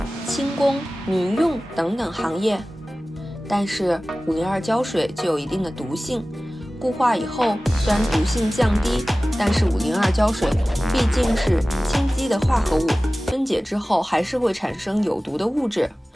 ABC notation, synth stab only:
X:1
M:4/4
L:1/16
Q:"Swing 16ths" 1/4=126
K:Ebm
V:1 name="Synth stab"
z2 [B,Ge] z8 [B,Ge] z4 | z2 [B,Ge] z12 z | z2 [B,Ge] z8 [B,Ge] z4 | z16 |
z16 | z16 | z16 |]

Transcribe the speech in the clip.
轻工、民用等等行业。但是，五零二胶水具有一定的毒性，固化以后虽然毒性降低，但是五零二胶水毕竟是氢基的化合物，分解之后还是会产生有毒的物质。